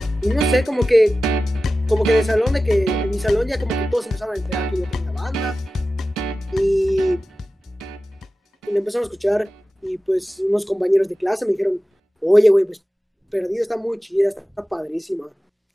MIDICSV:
0, 0, Header, 1, 5, 480
1, 0, Start_track
1, 0, Key_signature, 2, "major"
1, 0, Tempo, 821918
1, 1440, Time_signature, 4, 2, 24, 8
1, 7793, End_track
2, 0, Start_track
2, 0, Title_t, "Clean electric guitar"
2, 0, Program_c, 0, 27
2, 239, Note_on_c, 0, 57, 81
2, 240, Note_on_c, 0, 62, 89
2, 245, Note_on_c, 0, 66, 99
2, 317, Note_off_c, 0, 57, 0
2, 318, Note_off_c, 0, 62, 0
2, 321, Note_off_c, 0, 66, 0
2, 721, Note_on_c, 0, 57, 75
2, 722, Note_on_c, 0, 62, 83
2, 726, Note_on_c, 0, 66, 85
2, 799, Note_off_c, 0, 57, 0
2, 800, Note_off_c, 0, 62, 0
2, 801, Note_off_c, 0, 66, 0
2, 1200, Note_on_c, 0, 57, 90
2, 1205, Note_on_c, 0, 62, 104
2, 1209, Note_on_c, 0, 66, 95
2, 1279, Note_off_c, 0, 57, 0
2, 1281, Note_off_c, 0, 62, 0
2, 1283, Note_off_c, 0, 66, 0
2, 1677, Note_on_c, 0, 57, 84
2, 1682, Note_on_c, 0, 62, 85
2, 1685, Note_on_c, 0, 66, 99
2, 1757, Note_off_c, 0, 57, 0
2, 1760, Note_off_c, 0, 62, 0
2, 1761, Note_off_c, 0, 66, 0
2, 2162, Note_on_c, 0, 57, 76
2, 2166, Note_on_c, 0, 62, 97
2, 2168, Note_on_c, 0, 66, 99
2, 2240, Note_off_c, 0, 57, 0
2, 2242, Note_off_c, 0, 62, 0
2, 2243, Note_off_c, 0, 66, 0
2, 2643, Note_on_c, 0, 57, 85
2, 2646, Note_on_c, 0, 62, 86
2, 2649, Note_on_c, 0, 66, 109
2, 2720, Note_off_c, 0, 57, 0
2, 2722, Note_off_c, 0, 62, 0
2, 2724, Note_off_c, 0, 66, 0
2, 3123, Note_on_c, 0, 57, 90
2, 3127, Note_on_c, 0, 62, 98
2, 3130, Note_on_c, 0, 66, 106
2, 3200, Note_off_c, 0, 57, 0
2, 3203, Note_off_c, 0, 62, 0
2, 3204, Note_off_c, 0, 66, 0
2, 3600, Note_on_c, 0, 57, 89
2, 3603, Note_on_c, 0, 62, 93
2, 3608, Note_on_c, 0, 66, 86
2, 3679, Note_off_c, 0, 57, 0
2, 3681, Note_off_c, 0, 62, 0
2, 3683, Note_off_c, 0, 66, 0
2, 4077, Note_on_c, 0, 57, 88
2, 4081, Note_on_c, 0, 62, 94
2, 4085, Note_on_c, 0, 66, 98
2, 4158, Note_off_c, 0, 57, 0
2, 4160, Note_off_c, 0, 62, 0
2, 4162, Note_off_c, 0, 66, 0
2, 4560, Note_on_c, 0, 57, 89
2, 4565, Note_on_c, 0, 62, 98
2, 4566, Note_on_c, 0, 66, 101
2, 4639, Note_off_c, 0, 57, 0
2, 4641, Note_off_c, 0, 62, 0
2, 4642, Note_off_c, 0, 66, 0
2, 5040, Note_on_c, 0, 57, 87
2, 5044, Note_on_c, 0, 62, 87
2, 5045, Note_on_c, 0, 66, 101
2, 5119, Note_off_c, 0, 57, 0
2, 5121, Note_off_c, 0, 62, 0
2, 5121, Note_off_c, 0, 66, 0
2, 5523, Note_on_c, 0, 57, 84
2, 5526, Note_on_c, 0, 62, 101
2, 5528, Note_on_c, 0, 66, 101
2, 5600, Note_off_c, 0, 57, 0
2, 5601, Note_off_c, 0, 62, 0
2, 5603, Note_off_c, 0, 66, 0
2, 6000, Note_on_c, 0, 57, 87
2, 6005, Note_on_c, 0, 62, 88
2, 6008, Note_on_c, 0, 66, 96
2, 6078, Note_off_c, 0, 57, 0
2, 6081, Note_off_c, 0, 62, 0
2, 6082, Note_off_c, 0, 66, 0
2, 6482, Note_on_c, 0, 57, 84
2, 6484, Note_on_c, 0, 62, 88
2, 6489, Note_on_c, 0, 66, 90
2, 6559, Note_off_c, 0, 57, 0
2, 6560, Note_off_c, 0, 62, 0
2, 6562, Note_off_c, 0, 66, 0
2, 6958, Note_on_c, 0, 57, 89
2, 6963, Note_on_c, 0, 62, 93
2, 6966, Note_on_c, 0, 66, 92
2, 7036, Note_off_c, 0, 57, 0
2, 7039, Note_off_c, 0, 62, 0
2, 7041, Note_off_c, 0, 66, 0
2, 7793, End_track
3, 0, Start_track
3, 0, Title_t, "Sub bass"
3, 0, Program_c, 1, 38
3, 0, Note_on_c, 1, 33, 115
3, 117, Note_off_c, 1, 33, 0
3, 143, Note_on_c, 1, 37, 99
3, 229, Note_off_c, 1, 37, 0
3, 246, Note_on_c, 1, 38, 96
3, 362, Note_off_c, 1, 38, 0
3, 626, Note_on_c, 1, 35, 85
3, 710, Note_off_c, 1, 35, 0
3, 730, Note_on_c, 1, 37, 102
3, 933, Note_off_c, 1, 37, 0
3, 965, Note_on_c, 1, 38, 102
3, 1378, Note_off_c, 1, 38, 0
3, 1444, Note_on_c, 1, 38, 127
3, 1650, Note_off_c, 1, 38, 0
3, 1692, Note_on_c, 1, 35, 88
3, 1895, Note_off_c, 1, 35, 0
3, 1921, Note_on_c, 1, 33, 99
3, 2040, Note_off_c, 1, 33, 0
3, 2069, Note_on_c, 1, 37, 92
3, 2153, Note_off_c, 1, 37, 0
3, 2172, Note_on_c, 1, 38, 90
3, 2286, Note_off_c, 1, 38, 0
3, 2547, Note_on_c, 1, 35, 83
3, 2632, Note_off_c, 1, 35, 0
3, 2650, Note_on_c, 1, 37, 88
3, 2853, Note_off_c, 1, 37, 0
3, 2885, Note_on_c, 1, 38, 100
3, 3298, Note_off_c, 1, 38, 0
3, 3364, Note_on_c, 1, 38, 117
3, 3570, Note_off_c, 1, 38, 0
3, 3611, Note_on_c, 1, 35, 88
3, 3814, Note_off_c, 1, 35, 0
3, 3839, Note_on_c, 1, 33, 102
3, 3959, Note_off_c, 1, 33, 0
3, 3990, Note_on_c, 1, 37, 94
3, 4073, Note_off_c, 1, 37, 0
3, 4091, Note_on_c, 1, 38, 97
3, 4205, Note_off_c, 1, 38, 0
3, 4468, Note_on_c, 1, 35, 88
3, 4552, Note_off_c, 1, 35, 0
3, 4572, Note_on_c, 1, 37, 89
3, 4774, Note_off_c, 1, 37, 0
3, 5283, Note_on_c, 1, 38, 123
3, 5489, Note_off_c, 1, 38, 0
3, 5526, Note_on_c, 1, 35, 87
3, 5731, Note_off_c, 1, 35, 0
3, 5757, Note_on_c, 1, 33, 102
3, 5877, Note_off_c, 1, 33, 0
3, 5904, Note_on_c, 1, 37, 92
3, 5989, Note_off_c, 1, 37, 0
3, 6007, Note_on_c, 1, 38, 90
3, 6122, Note_off_c, 1, 38, 0
3, 6384, Note_on_c, 1, 35, 83
3, 6469, Note_off_c, 1, 35, 0
3, 6484, Note_on_c, 1, 37, 104
3, 6689, Note_off_c, 1, 37, 0
3, 6721, Note_on_c, 1, 38, 93
3, 7134, Note_off_c, 1, 38, 0
3, 7793, End_track
4, 0, Start_track
4, 0, Title_t, "Muted clean electric guitar strokes"
4, 1343, Note_on_c, 9, 29, 49
4, 1401, Note_off_c, 9, 29, 0
4, 5182, Note_on_c, 9, 29, 43
4, 5240, Note_off_c, 9, 29, 0
4, 7101, Note_on_c, 9, 29, 46
4, 7159, Note_off_c, 9, 29, 0
4, 7793, End_track
5, 0, Start_track
5, 0, Title_t, "Drums"
5, 0, Note_on_c, 9, 37, 123
5, 57, Note_off_c, 9, 37, 0
5, 135, Note_on_c, 9, 42, 55
5, 194, Note_off_c, 9, 42, 0
5, 239, Note_on_c, 9, 42, 75
5, 297, Note_off_c, 9, 42, 0
5, 381, Note_on_c, 9, 42, 52
5, 440, Note_off_c, 9, 42, 0
5, 477, Note_on_c, 9, 42, 65
5, 478, Note_on_c, 9, 36, 110
5, 535, Note_off_c, 9, 42, 0
5, 536, Note_off_c, 9, 36, 0
5, 619, Note_on_c, 9, 42, 56
5, 678, Note_off_c, 9, 42, 0
5, 720, Note_on_c, 9, 42, 69
5, 778, Note_off_c, 9, 42, 0
5, 856, Note_on_c, 9, 42, 54
5, 914, Note_off_c, 9, 42, 0
5, 959, Note_on_c, 9, 42, 80
5, 960, Note_on_c, 9, 36, 101
5, 968, Note_on_c, 9, 37, 106
5, 1017, Note_off_c, 9, 42, 0
5, 1018, Note_off_c, 9, 36, 0
5, 1026, Note_off_c, 9, 37, 0
5, 1102, Note_on_c, 9, 42, 59
5, 1160, Note_off_c, 9, 42, 0
5, 1203, Note_on_c, 9, 46, 83
5, 1261, Note_off_c, 9, 46, 0
5, 1344, Note_on_c, 9, 42, 55
5, 1402, Note_off_c, 9, 42, 0
5, 1440, Note_on_c, 9, 36, 118
5, 1440, Note_on_c, 9, 42, 84
5, 1498, Note_off_c, 9, 42, 0
5, 1499, Note_off_c, 9, 36, 0
5, 1579, Note_on_c, 9, 42, 52
5, 1582, Note_on_c, 9, 37, 75
5, 1637, Note_off_c, 9, 42, 0
5, 1641, Note_off_c, 9, 37, 0
5, 1682, Note_on_c, 9, 42, 67
5, 1741, Note_off_c, 9, 42, 0
5, 1827, Note_on_c, 9, 42, 57
5, 1886, Note_off_c, 9, 42, 0
5, 1916, Note_on_c, 9, 36, 124
5, 1917, Note_on_c, 9, 42, 103
5, 1923, Note_on_c, 9, 37, 113
5, 1975, Note_off_c, 9, 36, 0
5, 1976, Note_off_c, 9, 42, 0
5, 1981, Note_off_c, 9, 37, 0
5, 2059, Note_on_c, 9, 42, 52
5, 2118, Note_off_c, 9, 42, 0
5, 2165, Note_on_c, 9, 42, 77
5, 2224, Note_off_c, 9, 42, 0
5, 2306, Note_on_c, 9, 42, 49
5, 2364, Note_off_c, 9, 42, 0
5, 2400, Note_on_c, 9, 36, 109
5, 2401, Note_on_c, 9, 42, 68
5, 2459, Note_off_c, 9, 36, 0
5, 2459, Note_off_c, 9, 42, 0
5, 2543, Note_on_c, 9, 42, 58
5, 2601, Note_off_c, 9, 42, 0
5, 2642, Note_on_c, 9, 42, 72
5, 2643, Note_on_c, 9, 37, 67
5, 2700, Note_off_c, 9, 42, 0
5, 2702, Note_off_c, 9, 37, 0
5, 2777, Note_on_c, 9, 42, 51
5, 2835, Note_off_c, 9, 42, 0
5, 2879, Note_on_c, 9, 42, 85
5, 2881, Note_on_c, 9, 36, 107
5, 2888, Note_on_c, 9, 37, 104
5, 2937, Note_off_c, 9, 42, 0
5, 2939, Note_off_c, 9, 36, 0
5, 2946, Note_off_c, 9, 37, 0
5, 3021, Note_on_c, 9, 42, 57
5, 3080, Note_off_c, 9, 42, 0
5, 3120, Note_on_c, 9, 46, 84
5, 3179, Note_off_c, 9, 46, 0
5, 3262, Note_on_c, 9, 42, 58
5, 3321, Note_off_c, 9, 42, 0
5, 3358, Note_on_c, 9, 42, 86
5, 3359, Note_on_c, 9, 36, 116
5, 3416, Note_off_c, 9, 42, 0
5, 3418, Note_off_c, 9, 36, 0
5, 3495, Note_on_c, 9, 42, 50
5, 3499, Note_on_c, 9, 37, 75
5, 3554, Note_off_c, 9, 42, 0
5, 3557, Note_off_c, 9, 37, 0
5, 3600, Note_on_c, 9, 42, 67
5, 3658, Note_off_c, 9, 42, 0
5, 3745, Note_on_c, 9, 42, 53
5, 3803, Note_off_c, 9, 42, 0
5, 3835, Note_on_c, 9, 36, 127
5, 3835, Note_on_c, 9, 42, 104
5, 3840, Note_on_c, 9, 37, 111
5, 3893, Note_off_c, 9, 36, 0
5, 3893, Note_off_c, 9, 42, 0
5, 3899, Note_off_c, 9, 37, 0
5, 3979, Note_on_c, 9, 42, 55
5, 4037, Note_off_c, 9, 42, 0
5, 4081, Note_on_c, 9, 42, 76
5, 4139, Note_off_c, 9, 42, 0
5, 4222, Note_on_c, 9, 42, 51
5, 4281, Note_off_c, 9, 42, 0
5, 4318, Note_on_c, 9, 36, 109
5, 4319, Note_on_c, 9, 42, 67
5, 4377, Note_off_c, 9, 36, 0
5, 4377, Note_off_c, 9, 42, 0
5, 4461, Note_on_c, 9, 42, 57
5, 4519, Note_off_c, 9, 42, 0
5, 4559, Note_on_c, 9, 42, 77
5, 4561, Note_on_c, 9, 37, 69
5, 4617, Note_off_c, 9, 42, 0
5, 4619, Note_off_c, 9, 37, 0
5, 4694, Note_on_c, 9, 42, 53
5, 4752, Note_off_c, 9, 42, 0
5, 4795, Note_on_c, 9, 42, 87
5, 4798, Note_on_c, 9, 36, 110
5, 4804, Note_on_c, 9, 37, 108
5, 4853, Note_off_c, 9, 42, 0
5, 4857, Note_off_c, 9, 36, 0
5, 4862, Note_off_c, 9, 37, 0
5, 4937, Note_on_c, 9, 42, 59
5, 4995, Note_off_c, 9, 42, 0
5, 5039, Note_on_c, 9, 46, 80
5, 5097, Note_off_c, 9, 46, 0
5, 5180, Note_on_c, 9, 42, 57
5, 5239, Note_off_c, 9, 42, 0
5, 5277, Note_on_c, 9, 42, 92
5, 5278, Note_on_c, 9, 36, 119
5, 5335, Note_off_c, 9, 42, 0
5, 5336, Note_off_c, 9, 36, 0
5, 5414, Note_on_c, 9, 42, 54
5, 5473, Note_off_c, 9, 42, 0
5, 5518, Note_on_c, 9, 42, 70
5, 5576, Note_off_c, 9, 42, 0
5, 5664, Note_on_c, 9, 42, 58
5, 5722, Note_off_c, 9, 42, 0
5, 5754, Note_on_c, 9, 36, 127
5, 5755, Note_on_c, 9, 42, 94
5, 5761, Note_on_c, 9, 37, 121
5, 5812, Note_off_c, 9, 36, 0
5, 5814, Note_off_c, 9, 42, 0
5, 5820, Note_off_c, 9, 37, 0
5, 5897, Note_on_c, 9, 42, 54
5, 5955, Note_off_c, 9, 42, 0
5, 6000, Note_on_c, 9, 42, 80
5, 6059, Note_off_c, 9, 42, 0
5, 6141, Note_on_c, 9, 42, 49
5, 6199, Note_off_c, 9, 42, 0
5, 6235, Note_on_c, 9, 42, 68
5, 6236, Note_on_c, 9, 36, 112
5, 6293, Note_off_c, 9, 42, 0
5, 6294, Note_off_c, 9, 36, 0
5, 6376, Note_on_c, 9, 42, 54
5, 6435, Note_off_c, 9, 42, 0
5, 6477, Note_on_c, 9, 42, 71
5, 6535, Note_off_c, 9, 42, 0
5, 6613, Note_on_c, 9, 42, 53
5, 6671, Note_off_c, 9, 42, 0
5, 6716, Note_on_c, 9, 36, 101
5, 6717, Note_on_c, 9, 48, 65
5, 6775, Note_off_c, 9, 36, 0
5, 6776, Note_off_c, 9, 48, 0
5, 6856, Note_on_c, 9, 47, 68
5, 6914, Note_off_c, 9, 47, 0
5, 6956, Note_on_c, 9, 45, 91
5, 7015, Note_off_c, 9, 45, 0
5, 7096, Note_on_c, 9, 43, 102
5, 7154, Note_off_c, 9, 43, 0
5, 7793, End_track
0, 0, End_of_file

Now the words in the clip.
y no sé, como que, como que en el salón de que, en mi salón ya como que todos empezaron a enterar que yo tenía banda. Y, y lo empezaron a escuchar. Y pues unos compañeros de clase me dijeron, oye, güey, pues perdido, está muy chida, está padrísima.